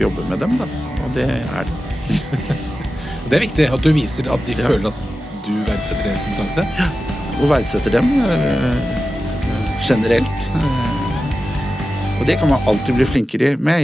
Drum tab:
CC |----------------|----------------|----------------|x---------------|
RD |----------------|----------------|----------------|--x-x-x-x-x-x-x-|
HH |x-x-x-x-x-x-x-x-|x-x-x-x-x-x-x-x-|x-x-x-x-x-x-----|----------------|
SD |----o----o--o---|----o-------o---|----o-----------|----o-------o---|
FT |----------------|----------------|----------------|----------------|
BD |o-------o-----o-|o-------o-----o-|o-------o-------|o-o-------o-----|

CC |----------------|----------------|----------------|
RD |x-x-x-x-x-x-x-x-|x-x-x-x-x-x-x-x-|x-x-x-x-x-x-x---|
HH |----------------|----------------|----------------|
SD |----o--o----o---|----o--o----o---|----o-------o-o-|
FT |----------------|----------------|---------------o|
BD |o-o-------o-----|o-o-------o-----|o-o-------o-----|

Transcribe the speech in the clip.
jobbe med dem, da. Og det er det. det er viktig at du viser at de ja. føler at du verdsetter deres kompetanse? Ja, og verdsetter dem generelt. Og det kan man alltid bli flinkere med.